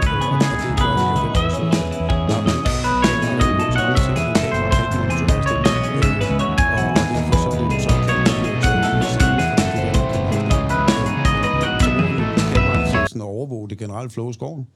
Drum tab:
CC |-------|-------|x------|-------|
HH |xxxxxxx|xxxx---|-xxxxxx|xxxxxxx|
SD |--oo-o-|--o--oo|--oo---|-oo-o--|
T1 |-------|----o--|-------|-------|
T2 |-------|-------|-------|-------|
FT |-------|-------|-------|-------|
BD |o---o--|o---o--|o---o--|o---o--|

CC |-------|-------|-------|-------|
HH |xxxxxxx|xxxxxxx|xxxxxxx|xxxxxxx|
SD |--o--o-|--oo---|--o--oo|-oo----|
T1 |-------|-------|-------|-------|
T2 |-------|-------|-------|-------|
FT |-------|-------|-------|-------|
BD |o---o--|o---o--|o---o--|o---o--|

CC |-------|-------|
HH |xxxxxxx|x------|
SD |--o----|---o---|
T1 |-------|-oo----|
T2 |-------|----o--|
FT |-------|-----oo|
BD |o---o--|o---o--|